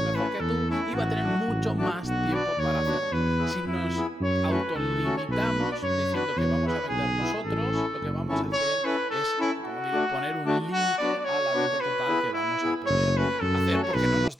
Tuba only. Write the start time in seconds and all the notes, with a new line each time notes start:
Already playing: A1
0.39 E2
0.93 A1
1.48 A1
2.03 B1
2.57 D#2
3.12 E2
3.66 F2
4.20 F#2
4.74 C#2
5.28 B1
5.82 F#2
6.37 E2
6.90 B1
7.45 A1
8.00 F#1
8.30 G#1
12.88 F#1
13.42 F#2
13.94 B1